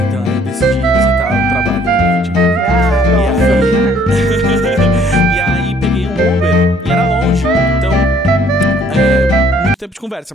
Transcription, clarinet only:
0, 0, Header, 1, 2, 480
1, 0, Start_track
1, 0, Tempo, 347625
1, 833, Time_signature, 4, 2, 24, 8
1, 13452, End_track
2, 0, Start_track
2, 0, Title_t, "Clarinet"
2, 0, Program_c, 0, 71
2, 0, Note_on_c, 0, 72, 78
2, 362, Note_off_c, 0, 72, 0
2, 857, Note_on_c, 0, 72, 91
2, 982, Note_off_c, 0, 72, 0
2, 1153, Note_on_c, 0, 76, 98
2, 1746, Note_on_c, 0, 78, 74
2, 1767, Note_off_c, 0, 76, 0
2, 1815, Note_on_c, 0, 79, 103
2, 1836, Note_off_c, 0, 78, 0
2, 2284, Note_off_c, 0, 79, 0
2, 2583, Note_on_c, 0, 77, 95
2, 3020, Note_off_c, 0, 77, 0
2, 3256, Note_on_c, 0, 75, 93
2, 3539, Note_on_c, 0, 77, 95
2, 3559, Note_off_c, 0, 75, 0
2, 4011, Note_off_c, 0, 77, 0
2, 4018, Note_on_c, 0, 74, 92
2, 4458, Note_off_c, 0, 74, 0
2, 4693, Note_on_c, 0, 72, 92
2, 4954, Note_off_c, 0, 72, 0
2, 4990, Note_on_c, 0, 70, 84
2, 5424, Note_off_c, 0, 70, 0
2, 5458, Note_on_c, 0, 69, 76
2, 5631, Note_on_c, 0, 70, 92
2, 5652, Note_off_c, 0, 69, 0
2, 6420, Note_on_c, 0, 72, 77
2, 6441, Note_off_c, 0, 70, 0
2, 6597, Note_off_c, 0, 72, 0
2, 6606, Note_on_c, 0, 74, 91
2, 7046, Note_off_c, 0, 74, 0
2, 7074, Note_on_c, 0, 79, 85
2, 7789, Note_off_c, 0, 79, 0
2, 8542, Note_on_c, 0, 72, 77
2, 8666, Note_off_c, 0, 72, 0
2, 8848, Note_on_c, 0, 75, 81
2, 9274, Note_off_c, 0, 75, 0
2, 9522, Note_on_c, 0, 77, 89
2, 9946, Note_off_c, 0, 77, 0
2, 10280, Note_on_c, 0, 76, 88
2, 10952, Note_on_c, 0, 74, 83
2, 10972, Note_off_c, 0, 76, 0
2, 11412, Note_off_c, 0, 74, 0
2, 11428, Note_on_c, 0, 76, 90
2, 11551, Note_off_c, 0, 76, 0
2, 11718, Note_on_c, 0, 74, 86
2, 12149, Note_off_c, 0, 74, 0
2, 12390, Note_on_c, 0, 72, 93
2, 12820, Note_off_c, 0, 72, 0
2, 12871, Note_on_c, 0, 76, 93
2, 13124, Note_off_c, 0, 76, 0
2, 13148, Note_on_c, 0, 77, 88
2, 13348, Note_on_c, 0, 79, 105
2, 13369, Note_off_c, 0, 77, 0
2, 13452, Note_off_c, 0, 79, 0
2, 13452, End_track
0, 0, End_of_file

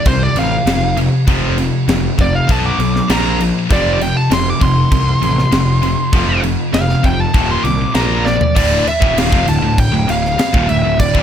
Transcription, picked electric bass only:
0, 0, Header, 1, 3, 480
1, 0, Start_track
1, 0, Key_signature, -1, "minor"
1, 0, Tempo, 607903
1, 1004, Time_signature, 4, 2, 24, 8
1, 8865, End_track
2, 0, Start_track
2, 0, Title_t, "Picked electric bass"
2, 0, Program_c, 0, 34
2, 45, Note_on_c, 0, 36, 85
2, 208, Note_off_c, 0, 36, 0
2, 280, Note_on_c, 0, 33, 82
2, 445, Note_off_c, 0, 33, 0
2, 519, Note_on_c, 0, 29, 90
2, 847, Note_off_c, 0, 29, 0
2, 1006, Note_on_c, 0, 29, 104
2, 1332, Note_off_c, 0, 29, 0
2, 1483, Note_on_c, 0, 29, 85
2, 1646, Note_off_c, 0, 29, 0
2, 1724, Note_on_c, 0, 29, 95
2, 1887, Note_off_c, 0, 29, 0
2, 1967, Note_on_c, 0, 35, 84
2, 2129, Note_off_c, 0, 35, 0
2, 2201, Note_on_c, 0, 35, 79
2, 2365, Note_off_c, 0, 35, 0
2, 2444, Note_on_c, 0, 34, 90
2, 2770, Note_off_c, 0, 34, 0
2, 2927, Note_on_c, 0, 29, 101
2, 3252, Note_off_c, 0, 29, 0
2, 3404, Note_on_c, 0, 29, 84
2, 3567, Note_off_c, 0, 29, 0
2, 3642, Note_on_c, 0, 29, 93
2, 3805, Note_off_c, 0, 29, 0
2, 3880, Note_on_c, 0, 36, 97
2, 4044, Note_off_c, 0, 36, 0
2, 4125, Note_on_c, 0, 33, 79
2, 4287, Note_off_c, 0, 33, 0
2, 4362, Note_on_c, 0, 29, 91
2, 4688, Note_off_c, 0, 29, 0
2, 4841, Note_on_c, 0, 29, 100
2, 5168, Note_off_c, 0, 29, 0
2, 5317, Note_on_c, 0, 29, 94
2, 5482, Note_off_c, 0, 29, 0
2, 5560, Note_on_c, 0, 29, 89
2, 5724, Note_off_c, 0, 29, 0
2, 5798, Note_on_c, 0, 27, 97
2, 5962, Note_off_c, 0, 27, 0
2, 6033, Note_on_c, 0, 36, 80
2, 6199, Note_off_c, 0, 36, 0
2, 6277, Note_on_c, 0, 34, 86
2, 6605, Note_off_c, 0, 34, 0
2, 6762, Note_on_c, 0, 26, 104
2, 6985, Note_off_c, 0, 26, 0
2, 7122, Note_on_c, 0, 27, 93
2, 7345, Note_off_c, 0, 27, 0
2, 7359, Note_on_c, 0, 29, 96
2, 7470, Note_off_c, 0, 29, 0
2, 7474, Note_on_c, 0, 26, 78
2, 7587, Note_off_c, 0, 26, 0
2, 7591, Note_on_c, 0, 26, 79
2, 7820, Note_off_c, 0, 26, 0
2, 7832, Note_on_c, 0, 26, 82
2, 7948, Note_off_c, 0, 26, 0
2, 7958, Note_on_c, 0, 26, 83
2, 8183, Note_off_c, 0, 26, 0
2, 8324, Note_on_c, 0, 27, 97
2, 8435, Note_off_c, 0, 27, 0
2, 8447, Note_on_c, 0, 26, 78
2, 8556, Note_off_c, 0, 26, 0
2, 8568, Note_on_c, 0, 26, 83
2, 8789, Note_off_c, 0, 26, 0
2, 8802, Note_on_c, 0, 26, 103
2, 8865, Note_off_c, 0, 26, 0
2, 8865, End_track
3, 0, Start_track
3, 0, Title_t, "Muted picked electric bass strokes"
3, 6999, Note_on_c, 9, 29, 43
3, 7078, Note_off_c, 9, 29, 0
3, 8205, Note_on_c, 9, 29, 39
3, 8284, Note_off_c, 9, 29, 0
3, 8865, End_track
0, 0, End_of_file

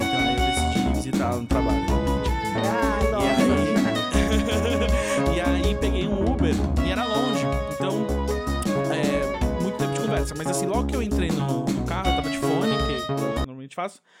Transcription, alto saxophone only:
0, 0, Header, 1, 2, 480
1, 0, Start_track
1, 0, Key_signature, 4, "minor"
1, 0, Tempo, 376412
1, 1924, Time_signature, 7, 2, 24, 8
1, 17144, End_track
2, 0, Start_track
2, 0, Title_t, "Alto saxophone"
2, 0, Program_c, 0, 65
2, 0, Note_on_c, 0, 61, 86
2, 466, Note_off_c, 0, 61, 0
2, 474, Note_on_c, 0, 61, 69
2, 925, Note_off_c, 0, 61, 0
2, 1920, Note_on_c, 0, 52, 72
2, 2399, Note_on_c, 0, 56, 79
2, 2418, Note_off_c, 0, 52, 0
2, 2881, Note_on_c, 0, 52, 71
2, 2900, Note_off_c, 0, 56, 0
2, 3280, Note_on_c, 0, 59, 60
2, 3299, Note_off_c, 0, 52, 0
2, 3357, Note_on_c, 0, 57, 76
2, 3376, Note_off_c, 0, 59, 0
2, 3838, Note_off_c, 0, 57, 0
2, 3847, Note_on_c, 0, 57, 82
2, 3953, Note_off_c, 0, 57, 0
2, 4075, Note_on_c, 0, 61, 82
2, 4320, Note_on_c, 0, 57, 77
2, 4339, Note_off_c, 0, 61, 0
2, 4786, Note_on_c, 0, 61, 77
2, 4805, Note_off_c, 0, 57, 0
2, 5041, Note_on_c, 0, 59, 70
2, 5060, Note_off_c, 0, 61, 0
2, 5265, Note_off_c, 0, 59, 0
2, 5272, Note_on_c, 0, 56, 76
2, 8102, Note_off_c, 0, 56, 0
2, 8643, Note_on_c, 0, 61, 77
2, 8860, Note_off_c, 0, 61, 0
2, 8867, Note_on_c, 0, 59, 71
2, 9355, Note_on_c, 0, 56, 78
2, 9374, Note_off_c, 0, 59, 0
2, 9836, Note_off_c, 0, 56, 0
2, 10092, Note_on_c, 0, 56, 66
2, 10567, Note_on_c, 0, 59, 65
2, 10586, Note_off_c, 0, 56, 0
2, 11044, Note_off_c, 0, 59, 0
2, 11051, Note_on_c, 0, 56, 61
2, 11382, Note_off_c, 0, 56, 0
2, 11412, Note_on_c, 0, 56, 55
2, 11464, Note_off_c, 0, 56, 0
2, 11538, Note_on_c, 0, 56, 71
2, 11890, Note_on_c, 0, 54, 58
2, 11910, Note_off_c, 0, 56, 0
2, 12012, Note_on_c, 0, 56, 68
2, 12031, Note_off_c, 0, 54, 0
2, 12488, Note_off_c, 0, 56, 0
2, 12495, Note_on_c, 0, 52, 51
2, 13160, Note_off_c, 0, 52, 0
2, 15364, Note_on_c, 0, 61, 79
2, 15588, Note_off_c, 0, 61, 0
2, 15601, Note_on_c, 0, 61, 73
2, 15827, Note_off_c, 0, 61, 0
2, 15852, Note_on_c, 0, 61, 78
2, 16072, Note_off_c, 0, 61, 0
2, 16081, Note_on_c, 0, 57, 79
2, 16530, Note_off_c, 0, 57, 0
2, 16792, Note_on_c, 0, 57, 63
2, 17024, Note_on_c, 0, 59, 71
2, 17044, Note_off_c, 0, 57, 0
2, 17144, Note_off_c, 0, 59, 0
2, 17144, End_track
0, 0, End_of_file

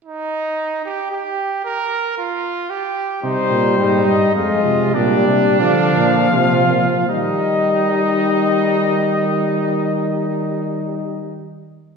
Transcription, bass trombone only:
0, 0, Header, 1, 2, 480
1, 0, Start_track
1, 0, Key_signature, -3, "major"
1, 0, Tempo, 534759
1, 35, Time_signature, 3, 2, 24, 8
1, 3395, Tempo, 586510
1, 4355, Tempo, 649351
1, 4835, Tempo, 705053
1, 5315, Tempo, 782269
1, 5795, Tempo, 823045
1, 8634, End_track
2, 0, Start_track
2, 0, Title_t, "Bass trombone"
2, 0, Program_c, 0, 57
2, 2900, Note_on_c, 0, 48, 75
2, 3010, Note_off_c, 0, 48, 0
2, 3143, Note_on_c, 0, 46, 70
2, 3384, Note_off_c, 0, 46, 0
2, 3389, Note_on_c, 0, 44, 69
2, 3621, Note_on_c, 0, 43, 66
2, 3633, Note_off_c, 0, 44, 0
2, 3853, Note_off_c, 0, 43, 0
2, 3858, Note_on_c, 0, 41, 71
2, 4098, Note_off_c, 0, 41, 0
2, 4103, Note_on_c, 0, 48, 75
2, 4349, Note_off_c, 0, 48, 0
2, 4355, Note_on_c, 0, 46, 84
2, 4585, Note_off_c, 0, 46, 0
2, 4590, Note_on_c, 0, 48, 76
2, 4700, Note_off_c, 0, 48, 0
2, 4835, Note_on_c, 0, 50, 73
2, 5065, Note_off_c, 0, 50, 0
2, 5074, Note_on_c, 0, 46, 75
2, 5312, Note_off_c, 0, 46, 0
2, 5319, Note_on_c, 0, 48, 70
2, 5545, Note_off_c, 0, 48, 0
2, 5551, Note_on_c, 0, 46, 75
2, 5650, Note_off_c, 0, 46, 0
2, 5797, Note_on_c, 0, 51, 69
2, 8271, Note_off_c, 0, 51, 0
2, 8634, End_track
0, 0, End_of_file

